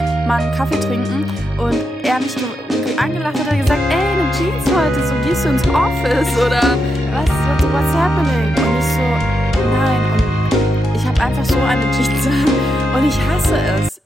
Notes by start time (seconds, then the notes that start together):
Already playing: D#2 D#3 A#3 D#4 G4 A#4 C#5 F5
0.07 closed hi-hat
0.38 D#5, cross-stick, closed hi-hat
0.71 G2 D#4 G4 A#4 C#5 D#5, cross-stick, closed hi-hat
1.05 closed hi-hat
1.36 G1, closed hi-hat
1.69 G#2 C#4 D#4 G#4 C#5 D#5, snare
2.04 snare
2.20 snare
2.36 snare
2.68 G#2 C4 D#4 G#4 C5 D5 D#5, snare
2.77 D#5
2.86 snare
3.01 D#5, mid tom
3.34 G#5, snare
3.51 floor tom
3.65 C#2 C#3 G#3 C#4 F4 G#4 B4, kick, crash
3.69 G#4 C5 F5
4.00 ride
4.33 C#5, snare, ride
4.64 C#2 B2 G#3 C#4 E4 F4 G#4 B4 D#5, snare, ride
4.68 B4
4.72 F4
4.99 ride
5.31 C2, ride
5.64 C#2 C#3 A#3 C#4 F4 F#4 A4 A#4 F5, kick, ride
5.68 A#4
5.72 A#4
5.97 ride
6.30 ride
6.61 C#2 C#4 F4 F#4 G#4, snare, ride
6.95 ride
7.26 D2 G4 A#4 D#5, kick, ride
7.59 D#2 D#3 G3 C#4 D#4 G4 A#4, kick, ride
7.93 ride
8.22 G5, snare, ride
8.54 D#2 C#4 D#4 A#4 C#5 F5, snare, ride
8.58 G4 B4
8.66 C6
8.90 ride
9.20 G1, ride
9.52 G#1 G#2 G#3 C4 D#4 F#4 C5 D#5, kick, ride
9.57 G4
9.64 G#4
9.86 ride
10.19 kick, ride
10.51 G#1 C4 D#4 F#4 A#4, snare, ride
10.84 G#5, ride
11.00 F#4 C5
11.13 C2 C5 F5, kick, ride
11.17 D#5
11.30 A#4 D#5
11.47 C#2 C#3 G#3 C4 C#4 F4 B4, kick, ride
11.51 G#4 C5 F5
11.82 ride
12.13 C#5, ride
12.43 C4 C#4 G#4 C5 D#5, ride
12.47 C#2 D#4 A#4, snare
12.55 F4
12.80 ride
13.12 G1, ride
13.42 G#1 G#2 C4 D#4 C5 D#5 F5, kick, ride
13.46 G#3 D#4 F#4 G#4
13.77 ride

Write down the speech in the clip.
mal einen Kaffee trinken und er mich ge ge angelacht hat, hat gesagt, ey, eine Jeans heute, so gehst du ins Office oder Ja. was, what, what's happening? Und ich so, nein und ich habe einfach so eine Jeans an und ich hasse es.